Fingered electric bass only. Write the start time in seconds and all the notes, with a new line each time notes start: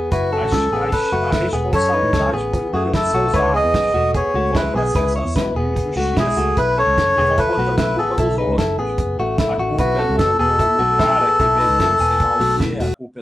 0.12 F#1
0.41 A1
0.52 C#2
0.72 A1
1.12 F#1
1.53 E1
1.73 F#2
2.03 A2
2.13 C#2
2.33 A1
2.73 F#2
3.13 B1
3.33 C#2
3.64 E2
3.74 G#1
3.94 E1
4.34 C#2
4.75 B1
4.95 C#2
5.25 E2
5.35 G#1
5.55 E1
5.96 C#2
6.17 B1
6.37 C#2
6.57 B1
6.87 C#2
6.97 F#1
7.17 E1
7.57 B1
7.97 A1
8.18 B1
8.47 C#2
8.58 F#1
8.78 A1
8.98 F#1
9.18 A1
9.58 A1
9.78 B1
10.09 C#2
10.19 F#1
10.39 E1
10.79 B1
11.19 A1
11.39 B1
11.69 C#2
11.80 F#1
11.99 E1
12.39 B1
12.79 E1